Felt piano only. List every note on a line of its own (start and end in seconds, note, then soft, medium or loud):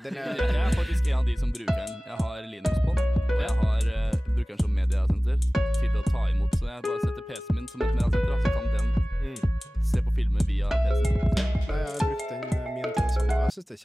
0.39 1.32 B4 loud
1.68 2.68 E5 loud
2.65 2.99 D#5 loud
2.97 3.31 C#5 loud
3.29 4.55 B4 medium
5.55 6.48 C#5 loud
6.84 7.77 G#4 medium
7.81 7.88 A4 medium
8.13 8.47 B4 loud
8.45 9.71 C#5 loud
10.71 11.64 E5 loud
12.00 13.00 A5 loud
12.97 13.31 G#5 loud
13.29 13.50 F#5 medium